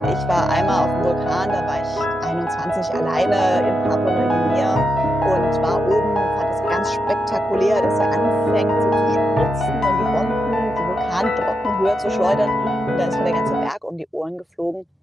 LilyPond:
<<
  \new Staff \with { instrumentName = "Grand piano" } { \time 5/4 \key e \major \tempo 4 = 65 << { r8 gis''8 r4 <b'' e''' gis'''>2. | ais''8 r4. <ais'' e''' gis'''>2. | r8 b''8 r4 <a'' e''' b'''>2. | } \\ { fis''16 e''8 e''16 gis'16 fis''16 gis''16 e''16 gis'16 fis''16 gis''16 e''16 gis'16 fis''16 gis''16 e''16 gis'16 fis''16 gis''16 e''16 | r16 e''16 gis''16 e''16 gis'16 ais''16 gis''16 e''16 gis'16 ais''16 gis''16 e''16 gis'16 ais''16 gis''16 e''16 gis'16 ais''16 gis''16 e''16 | a''16 fis''8 fis''16 b'16 a''16 b''16 fis''16 b'16 a''16 b''16 fis''16 b'16 a''16 b''16 fis''16 b'16 a''16 b''16 fis''16 | } >> }
  \new Staff \with { instrumentName = "Grand piano" } { \clef bass \time 5/4 \key e \major \tuplet 3/2 { cis,8 gis,8 b8 } r2 \tuplet 3/2 { b8 gis,8 b8 gis,8 b8 gis,8 } | \tuplet 3/2 { cis,8 gis,8 ais8 } r2 \tuplet 3/2 { ais8 gis,8 ais8 gis,8 ais8 gis,8 } | \tuplet 3/2 { cis,8 cis8 a8 } r2 \tuplet 3/2 { a8 cis8 a8 cis8 a8 cis8 } | }
>>